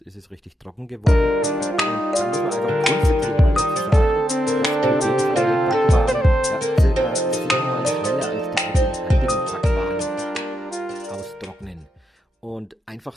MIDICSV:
0, 0, Header, 1, 6, 480
1, 0, Start_track
1, 0, Tempo, 714286
1, 719, Time_signature, 4, 2, 24, 8
1, 8763, End_track
2, 0, Start_track
2, 0, Title_t, "Music box"
2, 0, Program_c, 0, 10
2, 715, Note_on_c, 0, 75, 70
2, 945, Note_off_c, 0, 75, 0
2, 1200, Note_on_c, 0, 87, 64
2, 1428, Note_off_c, 0, 87, 0
2, 1433, Note_on_c, 0, 74, 73
2, 1664, Note_off_c, 0, 74, 0
2, 1907, Note_on_c, 0, 79, 75
2, 2050, Note_off_c, 0, 79, 0
2, 2393, Note_on_c, 0, 87, 70
2, 2624, Note_off_c, 0, 87, 0
2, 2635, Note_on_c, 0, 74, 68
2, 2865, Note_off_c, 0, 74, 0
2, 3836, Note_on_c, 0, 79, 73
2, 3974, Note_off_c, 0, 79, 0
2, 4554, Note_on_c, 0, 75, 79
2, 4785, Note_off_c, 0, 75, 0
2, 5039, Note_on_c, 0, 87, 67
2, 5267, Note_off_c, 0, 87, 0
2, 5274, Note_on_c, 0, 74, 65
2, 5505, Note_off_c, 0, 74, 0
2, 5756, Note_on_c, 0, 79, 75
2, 5895, Note_off_c, 0, 79, 0
2, 6239, Note_on_c, 0, 87, 70
2, 6467, Note_off_c, 0, 87, 0
2, 6473, Note_on_c, 0, 74, 79
2, 6704, Note_off_c, 0, 74, 0
2, 7677, Note_on_c, 0, 74, 74
2, 7906, Note_off_c, 0, 74, 0
2, 7911, Note_on_c, 0, 79, 73
2, 8143, Note_off_c, 0, 79, 0
2, 8763, End_track
3, 0, Start_track
3, 0, Title_t, "Flugelhorn"
3, 0, Program_c, 1, 56
3, 721, Note_on_c, 1, 70, 103
3, 965, Note_on_c, 1, 62, 82
3, 976, Note_off_c, 1, 70, 0
3, 1155, Note_off_c, 1, 62, 0
3, 1160, Note_on_c, 1, 65, 59
3, 1203, Note_on_c, 1, 63, 80
3, 1213, Note_off_c, 1, 65, 0
3, 1441, Note_on_c, 1, 65, 80
3, 1451, Note_off_c, 1, 63, 0
3, 1680, Note_off_c, 1, 65, 0
3, 1683, Note_on_c, 1, 70, 82
3, 2374, Note_off_c, 1, 70, 0
3, 2638, Note_on_c, 1, 69, 93
3, 2862, Note_off_c, 1, 69, 0
3, 2881, Note_on_c, 1, 60, 80
3, 3125, Note_on_c, 1, 62, 82
3, 3135, Note_off_c, 1, 60, 0
3, 3363, Note_on_c, 1, 67, 82
3, 3373, Note_off_c, 1, 62, 0
3, 3599, Note_off_c, 1, 67, 0
3, 3603, Note_on_c, 1, 65, 89
3, 3824, Note_off_c, 1, 65, 0
3, 3853, Note_on_c, 1, 69, 85
3, 4070, Note_off_c, 1, 69, 0
3, 4087, Note_on_c, 1, 72, 92
3, 4124, Note_on_c, 1, 74, 85
3, 4134, Note_off_c, 1, 72, 0
3, 4177, Note_on_c, 1, 72, 100
3, 4187, Note_off_c, 1, 74, 0
3, 4441, Note_off_c, 1, 72, 0
3, 6479, Note_on_c, 1, 70, 108
3, 6720, Note_on_c, 1, 62, 91
3, 6730, Note_off_c, 1, 70, 0
3, 7194, Note_off_c, 1, 62, 0
3, 7198, Note_on_c, 1, 65, 88
3, 7422, Note_off_c, 1, 65, 0
3, 7438, Note_on_c, 1, 70, 94
3, 8132, Note_off_c, 1, 70, 0
3, 8763, End_track
4, 0, Start_track
4, 0, Title_t, "Harmonium"
4, 0, Program_c, 2, 20
4, 717, Note_on_c, 2, 65, 70
4, 719, Note_on_c, 2, 55, 60
4, 2619, Note_off_c, 2, 65, 0
4, 2620, Note_off_c, 2, 55, 0
4, 2638, Note_on_c, 2, 69, 79
4, 2641, Note_on_c, 2, 50, 69
4, 2641, Note_on_c, 2, 60, 57
4, 4541, Note_off_c, 2, 50, 0
4, 4541, Note_off_c, 2, 60, 0
4, 4552, Note_on_c, 2, 63, 66
4, 4553, Note_on_c, 2, 53, 70
4, 6452, Note_off_c, 2, 69, 0
4, 6457, Note_off_c, 2, 53, 0
4, 6457, Note_off_c, 2, 63, 0
4, 6480, Note_on_c, 2, 55, 75
4, 6481, Note_on_c, 2, 70, 79
4, 6482, Note_on_c, 2, 65, 63
4, 8381, Note_off_c, 2, 55, 0
4, 8381, Note_off_c, 2, 70, 0
4, 8382, Note_off_c, 2, 65, 0
4, 8763, End_track
5, 0, Start_track
5, 0, Title_t, "Twelve-string acoustic guitar"
5, 0, Program_c, 3, 25
5, 720, Note_on_c, 3, 50, 87
5, 948, Note_off_c, 3, 50, 0
5, 956, Note_on_c, 3, 51, 67
5, 1066, Note_off_c, 3, 51, 0
5, 1076, Note_on_c, 3, 53, 61
5, 1146, Note_off_c, 3, 53, 0
5, 1194, Note_on_c, 3, 55, 75
5, 1311, Note_off_c, 3, 55, 0
5, 1561, Note_on_c, 3, 58, 65
5, 1788, Note_off_c, 3, 58, 0
5, 1803, Note_on_c, 3, 50, 97
5, 2029, Note_off_c, 3, 50, 0
5, 2044, Note_on_c, 3, 51, 67
5, 2150, Note_off_c, 3, 51, 0
5, 2163, Note_on_c, 3, 50, 87
5, 2389, Note_off_c, 3, 50, 0
5, 2405, Note_on_c, 3, 51, 75
5, 2510, Note_off_c, 3, 51, 0
5, 2525, Note_on_c, 3, 53, 69
5, 2591, Note_off_c, 3, 53, 0
5, 2645, Note_on_c, 3, 57, 77
5, 2756, Note_off_c, 3, 57, 0
5, 3001, Note_on_c, 3, 58, 68
5, 3228, Note_off_c, 3, 58, 0
5, 3243, Note_on_c, 3, 48, 97
5, 3469, Note_off_c, 3, 48, 0
5, 3480, Note_on_c, 3, 50, 66
5, 3588, Note_off_c, 3, 50, 0
5, 3599, Note_on_c, 3, 48, 93
5, 3827, Note_off_c, 3, 48, 0
5, 3846, Note_on_c, 3, 50, 72
5, 3951, Note_off_c, 3, 50, 0
5, 3962, Note_on_c, 3, 53, 73
5, 4029, Note_off_c, 3, 53, 0
5, 4081, Note_on_c, 3, 57, 73
5, 4194, Note_off_c, 3, 57, 0
5, 4441, Note_on_c, 3, 58, 69
5, 4560, Note_off_c, 3, 58, 0
5, 4678, Note_on_c, 3, 48, 100
5, 4906, Note_off_c, 3, 48, 0
5, 4923, Note_on_c, 3, 51, 69
5, 5029, Note_off_c, 3, 51, 0
5, 5045, Note_on_c, 3, 48, 104
5, 5270, Note_off_c, 3, 48, 0
5, 5283, Note_on_c, 3, 51, 77
5, 5389, Note_off_c, 3, 51, 0
5, 5402, Note_on_c, 3, 53, 71
5, 5469, Note_off_c, 3, 53, 0
5, 5518, Note_on_c, 3, 57, 76
5, 5633, Note_off_c, 3, 57, 0
5, 5880, Note_on_c, 3, 60, 70
5, 6108, Note_off_c, 3, 60, 0
5, 6116, Note_on_c, 3, 48, 96
5, 6346, Note_off_c, 3, 48, 0
5, 6358, Note_on_c, 3, 51, 69
5, 6467, Note_off_c, 3, 51, 0
5, 6475, Note_on_c, 3, 50, 95
5, 6705, Note_off_c, 3, 50, 0
5, 6713, Note_on_c, 3, 53, 67
5, 6824, Note_off_c, 3, 53, 0
5, 6837, Note_on_c, 3, 55, 73
5, 6907, Note_off_c, 3, 55, 0
5, 6954, Note_on_c, 3, 58, 76
5, 7071, Note_off_c, 3, 58, 0
5, 7318, Note_on_c, 3, 62, 74
5, 7547, Note_off_c, 3, 62, 0
5, 7555, Note_on_c, 3, 50, 102
5, 7665, Note_off_c, 3, 50, 0
5, 7794, Note_on_c, 3, 50, 70
5, 7911, Note_off_c, 3, 50, 0
5, 7918, Note_on_c, 3, 53, 85
5, 8027, Note_off_c, 3, 53, 0
5, 8153, Note_on_c, 3, 55, 71
5, 8264, Note_off_c, 3, 55, 0
5, 8280, Note_on_c, 3, 50, 72
5, 8394, Note_off_c, 3, 50, 0
5, 8763, End_track
6, 0, Start_track
6, 0, Title_t, "Drums"
6, 719, Note_on_c, 9, 36, 107
6, 728, Note_on_c, 9, 82, 28
6, 786, Note_off_c, 9, 36, 0
6, 796, Note_off_c, 9, 82, 0
6, 969, Note_on_c, 9, 82, 73
6, 1036, Note_off_c, 9, 82, 0
6, 1092, Note_on_c, 9, 82, 42
6, 1159, Note_off_c, 9, 82, 0
6, 1205, Note_on_c, 9, 26, 69
6, 1211, Note_on_c, 9, 82, 27
6, 1272, Note_off_c, 9, 26, 0
6, 1278, Note_off_c, 9, 82, 0
6, 1451, Note_on_c, 9, 82, 73
6, 1518, Note_off_c, 9, 82, 0
6, 1570, Note_on_c, 9, 82, 39
6, 1637, Note_off_c, 9, 82, 0
6, 1692, Note_on_c, 9, 82, 28
6, 1759, Note_off_c, 9, 82, 0
6, 1923, Note_on_c, 9, 26, 76
6, 1930, Note_on_c, 9, 82, 68
6, 1991, Note_off_c, 9, 26, 0
6, 1997, Note_off_c, 9, 82, 0
6, 2038, Note_on_c, 9, 36, 58
6, 2048, Note_on_c, 9, 82, 35
6, 2105, Note_off_c, 9, 36, 0
6, 2116, Note_off_c, 9, 82, 0
6, 2167, Note_on_c, 9, 82, 30
6, 2234, Note_off_c, 9, 82, 0
6, 2278, Note_on_c, 9, 36, 102
6, 2346, Note_off_c, 9, 36, 0
6, 2407, Note_on_c, 9, 82, 70
6, 2474, Note_off_c, 9, 82, 0
6, 2528, Note_on_c, 9, 82, 42
6, 2595, Note_off_c, 9, 82, 0
6, 2638, Note_on_c, 9, 36, 121
6, 2648, Note_on_c, 9, 82, 32
6, 2706, Note_off_c, 9, 36, 0
6, 2715, Note_off_c, 9, 82, 0
6, 2888, Note_on_c, 9, 82, 80
6, 2955, Note_off_c, 9, 82, 0
6, 3007, Note_on_c, 9, 82, 45
6, 3074, Note_off_c, 9, 82, 0
6, 3122, Note_on_c, 9, 26, 65
6, 3128, Note_on_c, 9, 82, 30
6, 3189, Note_off_c, 9, 26, 0
6, 3195, Note_off_c, 9, 82, 0
6, 3368, Note_on_c, 9, 82, 74
6, 3435, Note_off_c, 9, 82, 0
6, 3488, Note_on_c, 9, 82, 39
6, 3555, Note_off_c, 9, 82, 0
6, 3608, Note_on_c, 9, 82, 33
6, 3675, Note_off_c, 9, 82, 0
6, 3958, Note_on_c, 9, 36, 99
6, 3969, Note_on_c, 9, 82, 38
6, 4025, Note_off_c, 9, 36, 0
6, 4037, Note_off_c, 9, 82, 0
6, 4088, Note_on_c, 9, 82, 30
6, 4155, Note_off_c, 9, 82, 0
6, 4198, Note_on_c, 9, 36, 59
6, 4265, Note_off_c, 9, 36, 0
6, 4330, Note_on_c, 9, 82, 74
6, 4397, Note_off_c, 9, 82, 0
6, 4449, Note_on_c, 9, 82, 41
6, 4517, Note_off_c, 9, 82, 0
6, 4558, Note_on_c, 9, 36, 122
6, 4568, Note_on_c, 9, 82, 33
6, 4625, Note_off_c, 9, 36, 0
6, 4635, Note_off_c, 9, 82, 0
6, 4808, Note_on_c, 9, 82, 79
6, 4876, Note_off_c, 9, 82, 0
6, 4928, Note_on_c, 9, 82, 41
6, 4995, Note_off_c, 9, 82, 0
6, 5040, Note_on_c, 9, 26, 69
6, 5047, Note_on_c, 9, 82, 28
6, 5108, Note_off_c, 9, 26, 0
6, 5114, Note_off_c, 9, 82, 0
6, 5286, Note_on_c, 9, 82, 78
6, 5353, Note_off_c, 9, 82, 0
6, 5409, Note_on_c, 9, 82, 41
6, 5476, Note_off_c, 9, 82, 0
6, 5526, Note_on_c, 9, 82, 32
6, 5594, Note_off_c, 9, 82, 0
6, 5762, Note_on_c, 9, 26, 74
6, 5769, Note_on_c, 9, 82, 80
6, 5829, Note_off_c, 9, 26, 0
6, 5836, Note_off_c, 9, 82, 0
6, 5878, Note_on_c, 9, 36, 60
6, 5888, Note_on_c, 9, 82, 41
6, 5945, Note_off_c, 9, 36, 0
6, 5955, Note_off_c, 9, 82, 0
6, 6008, Note_on_c, 9, 82, 35
6, 6075, Note_off_c, 9, 82, 0
6, 6118, Note_on_c, 9, 36, 100
6, 6185, Note_off_c, 9, 36, 0
6, 6246, Note_on_c, 9, 82, 75
6, 6313, Note_off_c, 9, 82, 0
6, 6370, Note_on_c, 9, 82, 42
6, 6437, Note_off_c, 9, 82, 0
6, 6477, Note_on_c, 9, 36, 117
6, 6490, Note_on_c, 9, 82, 35
6, 6544, Note_off_c, 9, 36, 0
6, 6557, Note_off_c, 9, 82, 0
6, 6727, Note_on_c, 9, 82, 76
6, 6794, Note_off_c, 9, 82, 0
6, 6847, Note_on_c, 9, 82, 43
6, 6915, Note_off_c, 9, 82, 0
6, 6964, Note_on_c, 9, 26, 64
6, 6970, Note_on_c, 9, 82, 32
6, 7031, Note_off_c, 9, 26, 0
6, 7037, Note_off_c, 9, 82, 0
6, 7208, Note_on_c, 9, 82, 76
6, 7275, Note_off_c, 9, 82, 0
6, 7329, Note_on_c, 9, 82, 19
6, 7361, Note_off_c, 9, 82, 0
6, 7361, Note_on_c, 9, 82, 22
6, 7391, Note_off_c, 9, 82, 0
6, 7391, Note_on_c, 9, 82, 23
6, 7420, Note_off_c, 9, 82, 0
6, 7420, Note_on_c, 9, 82, 28
6, 7452, Note_off_c, 9, 82, 0
6, 7452, Note_on_c, 9, 82, 29
6, 7484, Note_off_c, 9, 82, 0
6, 7484, Note_on_c, 9, 82, 34
6, 7515, Note_off_c, 9, 82, 0
6, 7515, Note_on_c, 9, 82, 39
6, 7543, Note_off_c, 9, 82, 0
6, 7543, Note_on_c, 9, 82, 38
6, 7610, Note_off_c, 9, 82, 0
6, 7685, Note_on_c, 9, 26, 75
6, 7692, Note_on_c, 9, 82, 79
6, 7752, Note_off_c, 9, 26, 0
6, 7759, Note_off_c, 9, 82, 0
6, 7799, Note_on_c, 9, 36, 101
6, 7811, Note_on_c, 9, 82, 44
6, 7866, Note_off_c, 9, 36, 0
6, 7878, Note_off_c, 9, 82, 0
6, 7933, Note_on_c, 9, 82, 34
6, 8000, Note_off_c, 9, 82, 0
6, 8038, Note_on_c, 9, 36, 62
6, 8105, Note_off_c, 9, 36, 0
6, 8170, Note_on_c, 9, 82, 73
6, 8238, Note_off_c, 9, 82, 0
6, 8290, Note_on_c, 9, 82, 42
6, 8357, Note_off_c, 9, 82, 0
6, 8763, End_track
0, 0, End_of_file